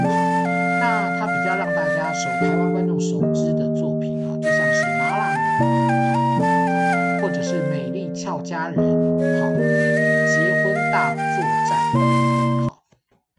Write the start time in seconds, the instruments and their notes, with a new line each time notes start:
0.00 tine electric piano F3 C4 G#4
0.04 tine electric piano D5, flute A5
0.09 tine electric piano A4
0.45 flute F5
1.25 flute F5
1.64 flute D5
2.04 flute F5
2.40 tine electric piano F3 D4 G4 A4
3.19 tine electric piano D#3 A#3 G4
3.23 tine electric piano D#5
4.44 flute D#5
4.83 flute F5
5.09 flute G5
5.36 flute A5
5.58 tine electric piano C3 A#3 E4 D5
5.63 flute A#5
5.89 flute G5
6.14 flute A#5
6.37 tine electric piano F3 C4 A4 D5, flute A5
6.67 flute G5
6.93 flute F5
7.19 flute D5
7.47 flute C5
8.76 tine electric piano E3 B3 G#4 D#5
9.19 flute C#5
9.55 tine electric piano D#3 A#3 G4, flute D5
9.59 tine electric piano A#4
9.97 flute D#5
10.76 flute F5
11.16 flute G5
11.42 flute A5
11.68 flute A#5
11.93 tine electric piano C3 A#3 E4 C#5, flute C6
12.02 tine electric piano D5